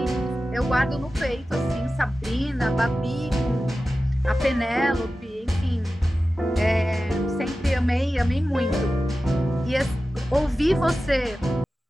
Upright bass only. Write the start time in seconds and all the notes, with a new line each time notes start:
0.06 B1
0.61 A1
1.15 E2
1.69 C2
2.23 B1
2.78 A1
3.31 B1
3.85 C2
4.40 D2
4.94 G2
5.48 F2
6.01 E2
6.37 muted upright bass stroke
6.56 F2
7.09 G2
7.47 muted upright bass stroke
7.64 E2
8.18 F2
8.72 C2
9.26 D2
9.79 B1
10.34 F#1
10.87 G1
11.24 muted upright bass stroke
11.41 A1